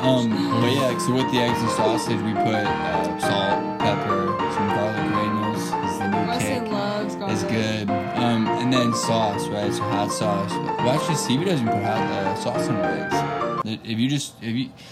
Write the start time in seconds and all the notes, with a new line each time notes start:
0.02 F3 A#3 D4 A#4 A#5
0.31 A#1 A#2
0.50 C5 C6
0.61 F3 A#3 D4 A#4 A#5
0.78 C5 C6
0.90 F1 F2
1.19 F3 A#3 D4 A#4 A#5
1.36 A4 A5
1.48 D#1 D#2 A#4 A#5
1.66 C5 C6
1.78 G3 A#3 D#4 A4 A5
1.95 A#4 A#5
2.06 A#1 A#2
2.36 G3 A#3 D#4 F4 F5
2.54 G4 G5
2.65 D#1 D#2 A#4 G5 A#5
2.93 G3 A#3 D#4 A4 A5
3.22 A#1 A#2 G4 D#5 G5
3.50 G3 A#3 D#4 A4 A5
3.80 D1 D2 A#4 F5 A#5
4.09 F3 A#3 F4 D5 D6
4.28 C5 C6
4.39 D1 D2 A#4 A#5
4.56 A4 A5
4.68 F3 A#3 F4 A#4 G5 A#5
4.97 D#1 D#2
5.14 C5 C6
5.26 G3 A#3 D#4
5.43 A#4 A#5
5.54 A#1 A#2
5.72 A4 A5
5.83 G3 A#3 D#4 A#4 A#5
6.01 G4 G5
6.12 F1 F2 A4 F5 A5
6.42 F3 C4
6.71 C2 C3
7.01 F3 C4
7.29 F1 F2
7.59 F3 C4
7.88 C2 C3 F4 C5 F5
8.17 A1 A2 A4 A5
8.46 A#1 A#2 A#4 F5 A#5
8.75 D3 F3 A#3 D5 D6
8.92 C5 C6
9.03 F1 F2 A#4 A#5
9.21 A4 A5
9.33 D3 F3 A#3 A#4 A#5
9.62 A#1 A#2
9.80 C5 C6
9.91 D3 F3 A#3 A#4 A#5
10.09 C5 C6
10.21 F1 F2
10.51 D3 F3 A#3 A#4 A#5
10.67 A4 A5
10.78 D#1 D#2 A#4 A#5
10.96 C5 C6
11.08 D#3 G3 A#3 A4 A5
11.25 A#4 A#5
11.37 A#1 A#2
11.66 D#3 G3 A#3 F4 F5
11.84 G4 G5
11.96 D#1 D#2 A#4 G5 A#5
12.25 D#3 G3 A#3 A4 A5
12.54 A#1 A#2 D#4 A#4 D#5
12.83 D#3 G3 A#3 G4 G5
13.11 D1 D2 A#4 F5 A#5
13.40 F3 A#3 D5 D6
13.58 C6